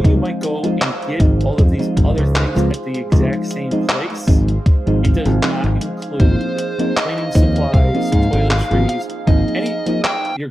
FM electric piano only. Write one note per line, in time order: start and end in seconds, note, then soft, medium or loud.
0.04 0.58 F3 medium
0.04 0.58 G#3 medium
0.04 0.59 C4 medium
0.04 0.59 D#4 medium
0.63 0.77 F3 medium
0.63 0.77 G#3 medium
0.63 0.78 C4 medium
0.63 0.78 D#4 medium
1.19 1.45 F3 medium
1.19 1.45 G#3 medium
1.19 1.45 C4 medium
1.19 1.45 D#4 medium
1.78 2.51 F3 medium
1.78 2.51 G#3 medium
1.78 2.51 C4 medium
1.78 2.51 D#4 medium
2.55 2.69 F3 medium
2.55 2.70 G#3 medium
2.55 2.70 C4 medium
2.55 2.70 F4 loud
3.12 3.66 F3 medium
3.12 3.66 G#3 medium
3.12 3.67 C4 medium
3.12 3.67 D#4 medium
3.71 3.85 F3 medium
3.71 3.85 G#3 medium
3.71 3.85 C4 medium
3.71 3.86 D#4 medium
4.27 4.52 F3 medium
4.27 4.52 G#3 medium
4.27 4.53 C4 medium
4.27 4.53 D#4 medium
4.86 5.21 F3 medium
4.86 5.21 G#3 medium
4.86 5.21 C4 medium
4.86 5.21 D#4 medium
5.25 5.40 F3 medium
5.25 5.40 G#3 medium
5.25 5.41 C4 medium
5.25 5.41 F4 medium
5.42 6.15 F3 medium
5.42 6.15 G#3 medium
5.42 6.16 C4 medium
5.42 6.16 D#4 medium
6.19 6.74 F3 medium
6.19 6.74 A#3 medium
6.19 6.74 C4 medium
6.19 6.74 D#4 medium
6.78 6.92 F3 medium
6.78 6.93 A#3 medium
6.78 6.93 C4 medium
6.78 6.93 D#4 medium
7.35 7.60 F3 medium
7.35 7.60 A#3 medium
7.35 7.60 C4 medium
7.35 7.61 D#4 medium
7.94 8.66 F3 medium
7.94 8.66 A#3 medium
7.94 8.67 C4 medium
7.94 8.67 D#4 medium
8.70 8.85 F3 medium
8.70 8.85 A#3 medium
8.70 8.85 C4 medium
8.70 8.85 F4 medium
9.27 9.81 F3 medium
9.27 9.82 A#3 medium
9.27 9.82 C4 medium
9.27 9.82 D#4 medium
9.86 10.00 F3 medium
9.86 10.00 A#3 medium
9.86 10.01 C4 medium
9.86 10.01 D#4 medium